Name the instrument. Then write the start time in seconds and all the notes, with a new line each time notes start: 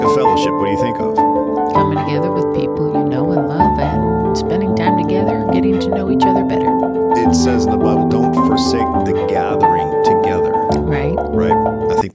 felt piano
Already playing: A3 F#5
0.05 D3 C6
0.25 A5
0.34 D4
0.43 C5
0.60 B4
0.79 C5
0.99 A3
1.18 D4 A5
1.35 C5
1.47 A3
1.57 F#5
1.75 G2 B5
1.96 G5
2.06 D3
2.15 B4
2.35 A4
2.55 B4
2.75 D3
2.95 D4 G5
3.17 B4
3.27 D3
3.37 F5
3.59 D2 A5
3.82 F5
3.92 A2
4.02 A4
4.25 G4
4.46 A4
4.67 A2
4.87 D4 A5
5.08 A4
5.19 A2
5.28 F5
5.49 F2 F5
5.64 A4
5.78 B4
5.92 F5
6.07 C3 A4
6.22 A5
6.36 F5
6.52 A4
6.67 C4 A5
6.83 F5
6.95 A4
7.11 A5
7.25 E2 G5
7.40 G4
7.54 A4
7.67 G5
7.80 E3 G4
7.97 G5
8.10 G4
8.23 G5
8.37 C4 C6
8.52 G5
8.66 G4
8.80 G5
8.94 G2 G5
9.07 A4
9.21 B4
9.35 G5
9.50 D3 A4
9.63 A5
9.79 G5
9.92 A4
10.06 A3 A5
10.24 G5
10.37 A4
10.54 A5
10.69 D2 F5
10.87 A4
11.03 B4
11.18 F5
11.33 A2 A4
11.51 A5
11.66 F5
11.82 A4
11.98 A3 A5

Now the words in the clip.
of fellowship, what do you think of? Coming together with people you know and love and spending time together, getting to know each other better. It says in the Bible, don't forsake the gathering together, Right? right? I think